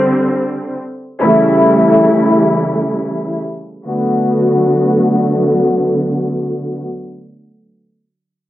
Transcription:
Already playing: D3 G3 C4
1.20 C#3 E3 G3 A3 E4
3.87 D3 F#3 A3 B3 F#4

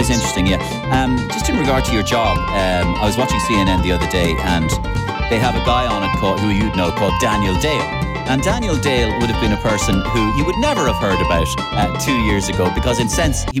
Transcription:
0.00 C2 C4 A4, kick, muted conga
0.13 C5
0.23 D4 E5, cross-stick, closed hi-hat, muted conga, low agogo
0.27 G4
0.36 C2 D5
0.46 C4 C5, kick, high conga
0.60 E5, cross-stick, low agogo
0.71 A#3 D5, closed hi-hat
0.83 C2 C5
0.94 G1 C4, kick, cross-stick, muted conga, high conga, low agogo
1.06 G1 D4 A#4
1.17 G2 A#4, closed hi-hat, low conga
1.30 D4 G5, cross-stick, low agogo
1.41 D2 G4 D5, kick
1.54 A#4
1.64 G1 G5, closed hi-hat, muted conga, high conga, low agogo
1.77 C4 A#4 D5, kick
1.88 F1 C4 D5 G5, kick, muted conga
2.11 D4 C5, cross-stick, closed hi-hat, muted conga, low agogo
2.24 F1 C5 G5
2.35 C4 F5, kick, high conga
2.48 C5, cross-stick, low agogo
2.59 A#3 A#4 G5, closed hi-hat
2.72 F2 F5
2.82 A#1 C4 C5, kick, cross-stick, muted conga, high conga, low agogo
2.95 A#1 D4 A4 A#5
3.06 A#2 D5, closed hi-hat
3.19 D4 C5, cross-stick, low agogo
3.30 F2 C5 A#5, kick, high conga
3.43 C4 D5
3.53 A#1 C5, cross-stick, closed hi-hat, muted conga, low agogo
3.67 C4 A#4 A#5, kick
3.77 C2 C4 A4, kick, muted conga
3.90 C5
4.01 D4 G4 E5, cross-stick, closed hi-hat, muted conga, low agogo
4.14 C2 D5
4.24 C4 C5, kick, high conga
4.38 E5, cross-stick, low agogo
4.48 A#3 D5, closed hi-hat
4.61 A1 C5
4.72 G1 C4, kick, cross-stick, muted conga, high conga, low agogo
4.84 G1 D4 A#4
4.95 G2 A#4, closed hi-hat, low conga
5.08 D4 G5, cross-stick, low agogo
5.15 A4 D5
5.20 D2 G4, kick
5.32 C4 A#4
5.42 G1 G5, closed hi-hat, muted conga, high conga, low agogo
5.56 C4 A#4 D5, kick
5.66 F1 C4 D5 C6, kick, muted conga
5.90 D4 C5, cross-stick, closed hi-hat, muted conga, low agogo
6.02 F1 C5 G5
6.13 C4 F5, kick, high conga
6.26 C5, cross-stick, low agogo
6.37 A#3 A#4 G5, closed hi-hat
6.50 F1, muted clean electric guitar stroke
6.61 A#1 C4 C5, kick, cross-stick, muted conga, high conga, low agogo
6.73 A#1 D4 A4 A#5
6.85 A#2 D5, closed hi-hat
6.97 C5, muted steel-string acoustic guitar stroke, cross-stick, low agogo
7.08 F2 C5 A#5, kick, high conga
7.21 C4 D5
7.31 A#1 C5, cross-stick, closed hi-hat, muted conga, low agogo
7.45 D4 A#4 A#5, kick
7.55 C2 C4 A4, kick, muted conga
7.68 C5
7.78 D4 G4 E5, cross-stick, closed hi-hat, muted conga, low agogo
7.92 C2 D5
8.02 D4 C5, kick, high conga
8.15 E5, cross-stick, low agogo
8.26 A#3 D5, closed hi-hat
8.39 C2 C5
8.50 G1 C4, kick, cross-stick, muted conga, high conga, low agogo
8.62 G1 D4 D5
8.73 G2 A#4, closed hi-hat, low conga
8.86 G5, muted steel-string acoustic guitar stroke, cross-stick, low agogo
8.97 D2 G4 D5, kick
9.09 C4 A#4
9.21 E1 G5, closed hi-hat, muted conga, high conga, low agogo
9.33 C4 A#4 D5, kick
9.44 F1 C4 G5, kick, muted conga
9.68 D4 C5, cross-stick, closed hi-hat, muted conga, low agogo
9.81 F1 D5 G5
9.92 C4 F5, kick, high conga
10.05 C5, cross-stick, low agogo
10.16 F4 C5 G5, closed hi-hat
10.29 F1
10.40 A#1 C4 A#4 C5, kick, cross-stick, muted conga, high conga, low agogo
10.53 A#1 D4 A#5
10.64 A#2 D5, closed hi-hat
10.76 D4 C5, cross-stick, low agogo
10.87 F2 A#5, kick, high conga
11.01 C4 D5
11.10 A#1 C5, cross-stick, closed hi-hat, muted conga, low agogo
11.23 C4 A#5, kick
11.34 C2 C4, kick, muted conga
11.58 D4 E5, cross-stick, closed hi-hat, muted conga, low agogo
11.72 C2 D5
11.82 C4 C5, kick, high conga, low conga
11.95 E5, cross-stick, low agogo
12.06 A#3 C5 D5, closed hi-hat
12.19 C2 A#4 C5
12.29 G1 C4, kick, cross-stick, muted conga, high conga, low agogo
12.42 G1 D4 D5
12.53 G2 A#4, closed hi-hat
12.65 D4 G5, cross-stick, low agogo
12.76 D2 D5, kick
12.90 C4 A#4
12.99 G1, closed hi-hat, muted conga, high conga, low agogo
13.13 C4 D5, kick
13.23 F1 C4, kick, crash, muted conga
13.48 D4, cross-stick, closed hi-hat, low agogo

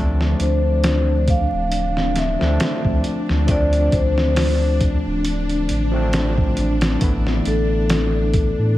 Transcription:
Already playing: D2 F3 A3 C4 D4
0.21 snare
0.40 D2 C5, closed hi-hat
0.84 snare, closed hi-hat
1.28 F5, kick, closed hi-hat
1.53 D1
1.72 closed hi-hat
1.97 snare
2.16 E5, snare, closed hi-hat
2.39 D2 F3 A3 C4, snare
2.44 D4
2.60 snare, closed hi-hat
2.85 D2, kick
3.04 closed hi-hat
3.29 D2, snare
3.47 F3 A3 C4 D5, kick, closed hi-hat
3.51 D4
3.73 closed hi-hat
3.92 D2 C5, kick, closed hi-hat
4.18 snare
4.36 snare, open hi-hat
4.81 kick, closed hi-hat
5.06 D1
5.25 closed hi-hat
5.49 closed hi-hat
5.69 A1, closed hi-hat
5.91 F3 A3 C4
5.96 D4
6.13 snare, closed hi-hat
6.38 kick
6.57 A1, closed hi-hat
6.81 snare, closed hi-hat
6.99 A1 E3 A3 B3, kick, closed hi-hat
7.03 E4
7.27 snare
7.45 A1 A4, closed hi-hat
7.89 snare, closed hi-hat
8.34 kick, closed hi-hat
8.59 A2

